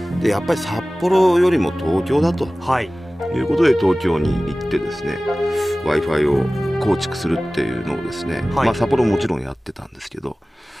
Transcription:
Already playing: F4
0.09 F1 F2 D#4
1.14 C#4 A#4 F5
2.18 F2
3.21 A#4 F5
4.24 F1 F2 G#4, taiko
5.28 C5 F5
6.32 C2 G4
7.37 F4 C5 F5
8.42 F1 F2 G#4, cymbal swell

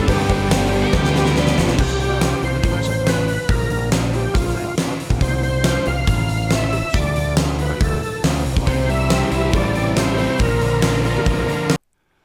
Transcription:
Already playing: G3 D4 G4 B5
0.07 G2 D3 G3 B3 G4 B4, kick, open hi-hat, cowbell
0.11 D4 G4
0.30 G1 G3 B3 D4 G4, kick, cowbell
0.51 G2 D3 G3 B3 D4 G4, snare, open hi-hat, cowbell
0.72 G3 B3 D4 G4
0.82 B3 D4 G4 A#4
0.87 G3
0.93 D2 G2 D3 G3 B3 D4 G4, kick, snare, cowbell
1.05 G3 B3 D4 G4, snare
1.11 F4 B4
1.15 G3 B3 D4 G4, snare, cowbell
1.24 D4 G4 A#4, snare
1.28 G3 B3
1.36 G2 D3 G3 B3 D4 G4 B4, snare, cowbell
1.40 G4
1.47 snare
1.57 G1 G3 B3 D4, snare
1.62 G4
1.68 B1, snare
1.79 C2 G4, kick, crash
2.00 G4, open hi-hat
2.21 snare, open hi-hat
2.43 C2 C5, open hi-hat
2.63 A1, kick, open hi-hat
2.85 open hi-hat
3.07 B4, snare, open hi-hat
3.28 open hi-hat
3.49 A#1 A#4, kick, open hi-hat
3.70 A#1, open hi-hat
3.92 snare, open hi-hat
4.13 G4, open hi-hat
4.34 A#1 F4, kick, open hi-hat
4.56 open hi-hat
4.78 snare, open hi-hat
5.00 open hi-hat
5.10 A#1, kick
5.21 C2 C5, kick, open hi-hat
5.43 C5, open hi-hat
5.64 snare, open hi-hat
5.85 C2 F5, open hi-hat
6.07 A1, kick, open hi-hat
6.29 open hi-hat
6.51 snare, open hi-hat
6.55 E5
6.72 open hi-hat
6.94 D2 D5, kick, open hi-hat
7.16 D2, open hi-hat
7.37 snare, open hi-hat
7.59 B4, open hi-hat
7.81 D2 A4, kick, open hi-hat
8.03 open hi-hat
8.24 D2, snare, open hi-hat
8.45 C2, open hi-hat
8.57 kick
8.66 C2 C3 G3 C4 E4 G4 C5, kick, open hi-hat
8.88 E3 G3 C4 E4 G4 E5, open hi-hat
9.10 C3 G3 C4 E4 G4, snare, open hi-hat
9.30 C2 G3 C4 E4 G4 E5, open hi-hat
9.41 C4 E4 G4
9.51 A1 C3 G3 C4 E4 G4, kick, open hi-hat
9.56 D5
9.62 C4 E4 G4
9.73 C3 G3 C4 E4 G4, open hi-hat
9.95 G3 E4 C5, snare, open hi-hat
10.17 G3 C4 E4 G4, open hi-hat
10.27 C4 E4 G4
10.38 A#1 A#2 D3 F3 A#3 D4 A#4, kick, open hi-hat
10.42 F3
10.59 A#1 D3 F3 A#3 D4 A#4, open hi-hat
10.82 A#2 D3 F3 A#3 D4 A#4, snare, open hi-hat
11.02 F3 A#3 D4 F4 A#4, open hi-hat
11.14 F3 A#3 D4 A#4
11.25 A#1 A#2 D3 F3 A#3 D4 A#4, kick, open hi-hat
11.37 F3 A#3 D4 A#4
11.47 D3 F3 A#3 D4 A#4, open hi-hat
11.67 F3 F4, snare, open hi-hat

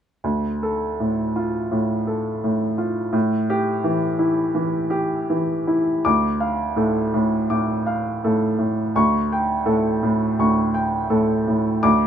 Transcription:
0.24 D2
0.63 A4
1.00 A2
1.36 F4
1.71 A2
2.07 A4
2.44 A2
2.78 F4
3.13 A2
3.50 G4
3.84 E3
4.19 E4
4.55 E3
4.90 G4
5.30 E3
5.67 E4
6.05 D2 D6
6.40 F5
6.76 A2 A4
7.14 A2
7.50 A2 D6
7.86 F5
8.24 A2 A4
8.58 A2
8.96 D2 C#6
9.32 G5
9.66 A2 A4
10.03 A2
10.39 D2 C#6
10.74 G5
11.10 A2 A4
11.48 A2
11.83 D2 D6

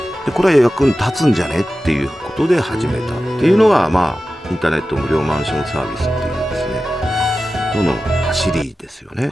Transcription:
Already playing: C#5
0.01 A3 F#4 C#5
0.05 F#3
0.11 C#3 F#3 A3 F#4 A4, bodhran
0.21 bodhran
0.26 C#3 B4, bodhran
0.30 F#3 A3 F#4 A4
0.37 F#3 A3 F#4
0.47 bodhran
0.55 F#3 A3 F#4
0.64 C#3 F#3 A3 F#4 C#5, bodhran
0.78 B2 E5 F#5, bodhran
0.82 F#3 E4 F#4 E5
0.89 F#3 E4 F#4
0.99 F#5, bodhran
1.07 F#3 E4 F#4
1.13 B2 F#3 F#5 G#5, bodhran
1.17 E4 F#4
1.32 B2 F#3 E4 F#4 E5, bodhran
1.42 F#3 E4 F#4
1.50 C#5, bodhran
1.59 F#3 E4 F#4
1.67 B2 F#3 E4 F#4 D5, bodhran
1.84 C#3 F#3 A3 F#4 C#5, bodhran
1.93 F#3 A3 F#4
1.99 E5, bodhran
2.03 C#5
2.11 F#3 A3 F#4
2.16 C#3 B4 E5, bodhran
2.21 F#3 A3 F#4 B4
2.36 C#3 F#3 A3 F#4 C#5, bodhran
2.44 F#3 A3 F#4
2.54 bodhran
2.62 F#3 A3 F#4
2.68 C#3 F#3 A3 E5, bodhran
2.72 F#4 A4
2.87 B2 D3 E4 G#4 B4 C#5, bodhran
2.97 D3 E4 G#4
3.06 C#5, bodhran
3.14 D3 E4 G#4
3.21 B2 D3 E4 G#4 B4 C#5, bodhran
3.38 B2 D3 E4 G#4 B4 C#5, bodhran
3.48 D3 E4 G#4
3.54 E5, bodhran
3.58 C#5
3.66 D3 E4 G#4
3.74 B2 D3 E4 G#4 B4, bodhran
3.88 C#3 B3 C#5
3.92 E4 A4, bodhran
4.00 B3 E4 A4
4.08 B4 C#5, bodhran
4.16 E4 A4
4.20 B3
4.26 C#3 B3 E4 A4, bodhran
4.34 G#4 A4
4.44 C#3 B3 E4 A4, bodhran
4.52 B3 E4 A4
4.62 bodhran
4.70 B3 E4 A4
4.78 C#3 B3 E4 A4, bodhran
4.93 A1 C#3 C#5 E5, bodhran
4.97 A3 E4 A4 C#5
5.13 C#3 A3 E4 A4, bodhran
5.26 E5 F#5
5.30 C#3 A3 E4 A4 E5
5.43 G#5
5.47 C#3 A3 E4 A4 F#5, bodhran
5.60 E5 G#5
5.64 C#3 A3 E4 A4 E5, bodhran
5.78 C#3 C#5 F#5
5.82 A3 E4 A4 C#5, bodhran
5.95 B4 E5
5.99 E1 B2 G#3 E4 G#4 B4, bodhran
6.12 B4 C#5, bodhran
6.17 B2 G#3 E4 G#4 B4
6.30 B2 C#5 E5
6.34 G#3 E4 G#4 C#5
6.50 B2 G#3 E4 G#4 B4, bodhran
6.67 B2 G#3 E4 G#4, bodhran
6.84 B2 G#3 E4 G#4 C#5, bodhran
6.97 G#5
7.02 A1 C#3 A3 E4 A4 F#5, bodhran
7.19 C#3 A3 E4 A4, bodhran
7.36 C#3 A3 E4 A4 E5
7.54 C#3 A3 E4 A4 F#5, bodhran
7.68 C#3 A3 E5 G#5, bodhran
7.72 E4 A4 E5
7.88 C#3 A3 E4 A4 C#5, bodhran
8.05 E1 B2 G#3 E4 G#4 E5, bodhran
8.19 B2 G#3 E4 G#4 D5 F#5, bodhran
8.23 D5
8.36 B2 G#3 E5, bodhran
8.40 E4 G#4 C#5
8.54 B2 G#3 E4 G#4 B4 E5, bodhran

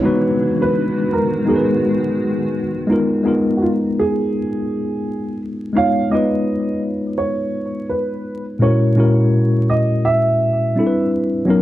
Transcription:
Already playing: C#5
0.01 D#3 G#3 B3 D#4 F#4
0.05 B4
0.62 B4
1.13 A#4
1.45 G#3 B3 D#4 F#4 G#4
1.50 A#4
1.56 B4
2.87 G#3 B3 D#4 F4
2.92 A#4
3.23 G#3 B3 D#4 F4
3.28 A#4
3.57 F#4
3.62 F4
3.99 G#4
5.73 G#3 B3 D#4 F4 F5
5.78 C#5
6.10 G#3 B3 D#4 F4 D#5
6.15 B4
7.18 C#5
7.89 B4
8.59 A#2 G#3 C#4 E4 F#4 C#5
8.64 A#4
8.95 A#2 G#3 C#4 E4 F#4
9.00 A#4
9.70 D#5
10.05 E5
10.75 G3 C4 D4 E4
10.80 A4
10.86 B4
11.45 F#3 B3 C#4 D#4
11.50 A#4

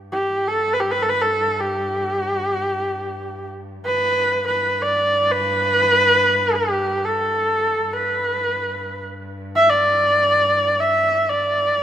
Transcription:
Already playing: G2
0.12 G4
0.48 A4
0.73 B4
0.80 G4
0.91 B4
1.02 A4
1.09 B4
1.22 A4
1.60 G4
3.86 G2 B4
4.48 B4
4.83 D5
5.32 B4
6.54 G4
7.05 A4
7.82 G2
7.93 B4
9.56 E5
9.69 D5
10.80 E5
11.29 D5
11.78 G2

